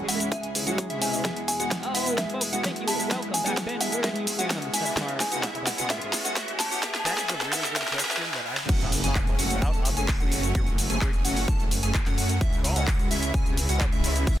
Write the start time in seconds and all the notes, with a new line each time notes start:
Already playing: C#2 G#2 E3 G#3 C#4 E4 G#4
0.08 G#3 C#4 E4 E5 F#5, open hi-hat, cabasa
0.20 closed hi-hat, cabasa
0.32 E5 G#5, kick, closed hi-hat, cabasa
0.43 closed hi-hat
0.55 G#3 C#4 E4 G#4, open hi-hat, cabasa
0.66 G#3 C#4 E4 F#4 G#4 F#5, closed hi-hat, cabasa
0.78 kick, closed hi-hat, cabasa
0.90 G#3 C#4 E4 E5, closed hi-hat
1.02 G#5, open hi-hat, cabasa
1.14 cabasa
1.24 E2 B2 G#3 B3 E4 G#4 E5, kick, snare, closed hi-hat, riser, cabasa
1.37 closed hi-hat
1.48 G#5, open hi-hat, cabasa
1.59 G#3 B3 E4 F#4 G#4 F#5, closed hi-hat, cabasa
1.71 kick, snare, closed hi-hat, cabasa
1.83 closed hi-hat
1.94 G#3 B3 E4 E5 F#5, open hi-hat, cabasa
2.06 closed hi-hat, cabasa
2.17 G#3 B3 E4 G#4 E5, kick, snare, closed hi-hat, cabasa
2.30 closed hi-hat
2.41 open hi-hat, cabasa
2.51 G#3 B3 E4 F#4 G#4 F#5, closed hi-hat, cabasa
2.64 kick, snare, closed hi-hat, cabasa
2.76 closed hi-hat
2.87 G#3 B3 E4 E5 A5, open hi-hat, cabasa
3.00 cabasa
3.10 G#3 B3 E4 G#4 E5, kick, snare, closed hi-hat, cabasa
3.22 closed hi-hat
3.34 G#5, open hi-hat, cabasa
3.45 G#3 B3 E4 F#4 G#4 F#5, closed hi-hat, cabasa
3.57 kick, snare, closed hi-hat, cabasa
3.69 closed hi-hat
3.80 G#3 B3 E4 E5 F#5, open hi-hat, cabasa
3.92 closed hi-hat, cabasa
4.03 G#3 B3 E4 G#4 E5, kick, snare, closed hi-hat, cabasa
4.16 closed hi-hat
4.27 open hi-hat, cabasa
4.38 G#3 B3 E4 F#4 G#4 F#5, closed hi-hat, cabasa
4.50 kick, snare, closed hi-hat, cabasa
4.62 closed hi-hat
4.73 G#3 B3 E4 E5 G#5, open hi-hat, cabasa
4.86 cabasa
4.96 A2 E3 G#3 B3 C#4 E4 G#4 E5, kick, snare, closed hi-hat, cabasa
5.08 closed hi-hat
5.20 G#5, snare, open hi-hat, cabasa
5.30 G#3 B3 E4 F#4 G#4 F#5, closed hi-hat, cabasa
5.43 G#3 B3 E4 G#4 E5, kick, snare, closed hi-hat, cabasa
5.55 closed hi-hat
5.67 F#5, snare, open hi-hat, cabasa
5.77 G#3 B3 E4 F#4 G#4 F#5, closed hi-hat, cabasa
5.89 G#3 B3 E4 G#4 E5, kick, snare, closed hi-hat, cabasa
6.02 closed hi-hat
6.13 snare, open hi-hat, cabasa
6.24 G#3 B3 E4 F#4 G#4 F#5, closed hi-hat, cabasa
6.36 G#3 B3 E4 G#4 E5, kick, snare, closed hi-hat, cabasa
6.48 closed hi-hat
6.60 A5, snare, open hi-hat, cabasa
6.70 G#3 B3 E4 F#4 G#4 F#5, cabasa
6.82 F#3 G#3 B3 E4 G#4 E5, kick, snare, closed hi-hat, cabasa
6.95 snare, closed hi-hat
6.99 A5
7.06 G#3 B3 E4 G#4 E5 G#5, snare, open hi-hat, cabasa
7.18 snare, closed hi-hat, cabasa
7.29 G#3 B3 E4 G#4 E5, kick, snare, closed hi-hat, cabasa
7.41 snare, closed hi-hat
7.52 G#3 B3 E4 G#4 E5 F#5, snare, open hi-hat, cabasa
7.64 snare, cabasa
7.75 G#3 B3 E4 G#4 E5, kick, snare, closed hi-hat, cabasa
7.82 snare
7.88 snare, closed hi-hat
7.93 snare
7.99 G#3 B3 E4 G#4 E5, snare, open hi-hat, cabasa
8.05 snare
8.11 snare, closed hi-hat, cabasa
8.17 snare
8.22 G#3 B3 E4, snare
8.34 snare
8.46 G#3 B3 E4
8.57 snare
8.69 F#1 F#3 A3 C#4 F#4 F#5, kick, closed hi-hat, crash, impact, cabasa
8.81 closed hi-hat, cabasa
8.92 open hi-hat, cabasa
9.04 F#1 A3 C#4 G#4 G#5, closed hi-hat, cabasa
9.15 kick, clap, closed hi-hat, cabasa
9.27 closed hi-hat, cabasa
9.39 F#1 A3 C#4 F#4 F#5, open hi-hat, cabasa
9.50 closed hi-hat, cabasa
9.62 F#1 A3 A4 A5, kick, closed hi-hat, cabasa
9.74 closed hi-hat, cabasa
9.85 open hi-hat, cabasa
9.97 F#1 A3 C#4 G#4 G#5, closed hi-hat, cabasa
10.08 kick, clap, closed hi-hat, cabasa
10.20 F#1 A3 C#4 F#4 F#5, closed hi-hat, cabasa
10.32 open hi-hat, cabasa
10.43 closed hi-hat, cabasa
10.55 F#1 F#5, kick, closed hi-hat, cabasa
10.67 closed hi-hat, cabasa
10.78 open hi-hat, cabasa
10.90 F#1 A3 C#4 G#4 G#5, closed hi-hat, cabasa
11.01 kick, clap, closed hi-hat, cabasa
11.13 closed hi-hat, cabasa
11.25 F#1 A3 C#4 F#4 F#5, open hi-hat, cabasa
11.36 open hi-hat, cabasa
11.48 F#1 A5, kick, cabasa
11.60 closed hi-hat, cabasa
11.71 open hi-hat, cabasa
11.83 F#1 A3 C#4 G#4 G#5, closed hi-hat, cabasa
11.94 kick, clap, closed hi-hat, cabasa
12.06 F#2 A3 C#4 F#4 F#5, clap, closed hi-hat, cabasa
12.18 open hi-hat, cabasa
12.29 closed hi-hat, cabasa
12.41 C#2 C#3 G#3 C#4 E4 E5, kick, closed hi-hat, cabasa
12.53 closed hi-hat, cabasa
12.64 open hi-hat, cabasa
12.76 C#2 G#3 C#4 F#4 F#5, closed hi-hat, cabasa
12.87 kick, clap, closed hi-hat, cabasa
12.99 closed hi-hat, cabasa
13.11 C#2 G#3 C#4 E4 E5, open hi-hat, cabasa
13.23 closed hi-hat, cabasa
13.34 C#2 G#5, kick, closed hi-hat, cabasa
13.46 closed hi-hat, cabasa
13.57 open hi-hat, cabasa
13.69 C#2 G#3 C#4 F#4 F#5, closed hi-hat, cabasa
13.81 kick, clap, closed hi-hat, cabasa
13.92 C#2 G#3 C#4 E4 E5, closed hi-hat, cabasa
14.04 open hi-hat, cabasa
14.16 closed hi-hat, cabasa
14.27 C#2 E5, kick, closed hi-hat, cabasa